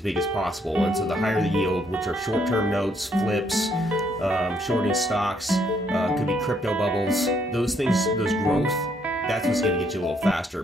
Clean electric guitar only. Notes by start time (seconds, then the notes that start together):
0.16 G4
0.75 F#4
1.15 A4
1.54 B4
1.94 F#4
2.13 G4
2.33 E4
2.53 G4
3.12 F#4
3.51 A4
3.91 B4
4.30 F#4
4.50 G4
4.70 E4
4.90 F#4
5.49 E4
5.89 A4
6.28 B4
6.67 E4
6.87 F#4
7.07 D4
7.27 F#4
7.86 E4
8.26 A4
8.65 B4
9.04 E4
9.24 F#4
9.44 D4
9.63 G4
10.23 E4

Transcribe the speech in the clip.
big as possible. And so the higher the yield, which are short-term notes, flips, um, shorting stocks, uh, could be crypto bubbles. Those things, those growth, that's what's going to get you a little faster.